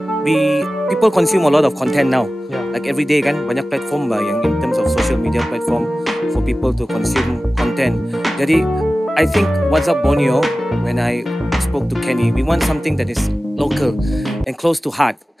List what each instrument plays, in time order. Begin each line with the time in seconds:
Already playing: synth keys F#3 D4 A4
0.08 soft synth lead A4
0.35 soft synth lead C#5
0.62 synth keys F#3 D4 A4, soft synth lead D5
0.88 soft synth lead B4
1.16 soft synth lead A4
1.31 synth keys F#3 D4 A4
1.85 synth keys F#3 D4 A4
1.98 synth keys G3 F4 A#4
2.52 synth keys G3 F4 A#4
3.22 synth keys G3 F4 A#4
3.76 synth keys G3 F4 A#4
4.17 soft synth lead D5
4.44 analog synth bass D#2, synth keys F3 D#4 A#4, soft synth lead A#4
4.71 soft synth lead C5
4.86 analog synth bass D#2
4.98 analog synth bass A#1, synth keys F3 D#4 A#4, soft synth lead C5, snare, clap
5.26 analog synth bass D#2, soft synth lead A#4
5.40 clap
5.54 soft synth lead A#4
5.67 analog synth bass D#2, synth keys F3 D#4 A#4
5.80 analog synth bass D#3
6.07 snare, clap
6.22 synth keys F3 D#4 F4
6.35 analog synth bass A1
6.62 analog synth bass A#1
6.89 synth keys F3 D4 A#4
7.04 analog synth bass A#1
7.16 analog synth bass F1, snare, clap
7.44 analog synth bass A#1
7.58 synth keys F3 D4 A#4, clap
7.86 analog synth bass A#1
7.99 analog synth bass A#2
8.13 synth keys F3 D4 A#4
8.25 snare, clap
8.53 analog synth bass D2, synth keys F#3 D4 A4, soft synth lead F#4
8.80 soft synth lead A4
9.08 soft synth lead E5
9.22 analog synth bass D2
9.35 analog synth bass F#2, synth keys F#3 D4 A4, soft synth lead D5, snare, clap
9.62 analog synth bass D2, soft synth lead C#5
9.77 clap
9.89 soft synth lead D5
10.04 analog synth bass D2, synth keys F#3 D4 A4
10.17 analog synth bass D3, soft synth lead B4
10.43 soft synth lead A#4, snare, clap
10.58 synth keys F#3 D4 A4
10.71 analog synth bass A#1, synth keys F3 D4 A#4
11.26 synth keys F3 D4 A#4
11.40 analog synth bass A#1
11.53 analog synth bass C2, snare, clap
11.80 analog synth bass A#1
11.95 synth keys F3 D4 F4
12.22 analog synth bass A#2
12.35 analog synth bass A#1
12.49 analog synth bass C2, synth keys F3 D4 A#4
12.61 analog synth bass A#1, snare, clap
12.89 analog synth bass G1
13.16 analog synth bass G#1, analog synth pad C3 G#3 D#4, synth keys G#3 D#4 C5, synth arpeggio sound G#3, snare
13.44 synth keys G#3 D#4 C5
13.58 analog synth bass G#1, synth arpeggio sound D#4
13.71 analog synth bass G1, synth keys G#3 D#4 C5, snare
13.86 synth arpeggio sound G#4
13.98 analog synth bass G#1, synth arpeggio sound G#3
14.13 synth arpeggio sound C5
14.25 synth arpeggio sound G#3, snare
14.40 analog synth bass G#1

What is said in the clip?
we people consume a lot of content now. Yeah. Like every day kan banyak platform ba yang in terms of social media platform for people to consume content. Jadi I think what's up Borneo when I spoke to Kenny, we want something that is local and close to heart,